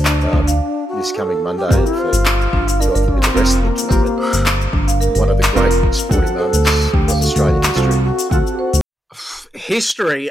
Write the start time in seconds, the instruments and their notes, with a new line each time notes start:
Already playing: analog synth bass D2, bansuri D4, marimba C5
0.05 clap, cabasa
0.21 cabasa
0.33 analog synth bass D2, marimba D4, kick
0.47 marimba F5, open hi-hat, cabasa
0.88 bansuri F#4
1.15 bansuri A4
1.58 bansuri G4
1.69 analog synth bass G1, synth stab C4 F4, bansuri F4, marimba G4, kick, cabasa
1.73 synth stab A#4
1.78 bansuri G4
1.85 bansuri E4, cabasa
1.98 bansuri F4, marimba C5
2.13 analog synth bass G1, open hi-hat, cabasa
2.26 clap, cabasa
2.41 cabasa
2.53 analog synth bass G1, marimba D4, kick
2.68 marimba F5, open hi-hat, cabasa
2.80 bansuri D4, marimba A#4, cabasa
2.95 analog synth bass G1, marimba A#4, open hi-hat, cabasa
3.07 bansuri C4, marimba D5, kick
3.23 clap, open hi-hat, cabasa
3.34 analog synth bass F1, synth stab C4 F4 A#4, cabasa
3.51 open hi-hat, cabasa
3.62 bansuri A#3
3.78 open hi-hat, cabasa
3.89 analog synth bass G1, synth stab C4 F4, marimba G4, kick, cabasa
3.93 synth stab A#4
4.06 cabasa
4.18 marimba C5
4.33 analog synth bass G1, open hi-hat, cabasa
4.46 clap, cabasa
4.61 cabasa
4.73 analog synth bass G1, marimba D4, kick
4.88 marimba F5, open hi-hat, cabasa
5.01 marimba A#4, cabasa
5.15 analog synth bass G1, marimba A#4, open hi-hat, cabasa
5.28 marimba D5
5.43 clap, open hi-hat, cabasa
5.55 analog synth bass F1, synth stab C4 F4 A#4, cabasa
5.71 open hi-hat, cabasa
5.83 kick
5.98 open hi-hat, cabasa
6.09 analog synth bass D2, synth stab C4 A4 F#5, bansuri D4, marimba F#4, kick, cabasa
6.27 cabasa
6.38 bansuri A4, marimba C5
6.53 analog synth bass D2, open hi-hat, cabasa
6.66 clap, cabasa
6.82 cabasa
6.93 analog synth bass D2, marimba D4, bansuri G4, kick
7.08 marimba F5, open hi-hat, cabasa
7.21 bansuri F#4, marimba A4, cabasa
7.36 analog synth bass D2, marimba A4, open hi-hat, cabasa
7.49 marimba D5, kick
7.63 clap, open hi-hat, cabasa
7.75 analog synth bass C2, synth stab C4 F4 A4, cabasa
7.91 open hi-hat, cabasa
8.04 bansuri F#4
8.19 open hi-hat, cabasa
8.29 analog synth bass D2, synth stab C4 A4 F#5, bansuri F4, marimba F#4, kick, cabasa
8.47 cabasa
8.52 bansuri G4
8.59 bansuri F#4, marimba C5
8.73 analog synth bass D2, open hi-hat, cabasa